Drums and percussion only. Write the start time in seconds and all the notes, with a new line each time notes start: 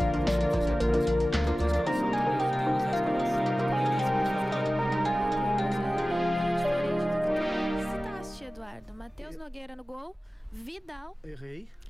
0.01 kick, closed hi-hat
0.14 closed hi-hat
0.27 snare, closed hi-hat
0.41 closed hi-hat
0.54 kick, closed hi-hat
0.67 closed hi-hat
0.80 closed hi-hat
0.94 closed hi-hat
1.07 closed hi-hat
1.20 closed hi-hat
1.33 snare, clap, closed hi-hat
1.47 closed hi-hat
1.60 closed hi-hat
1.74 closed hi-hat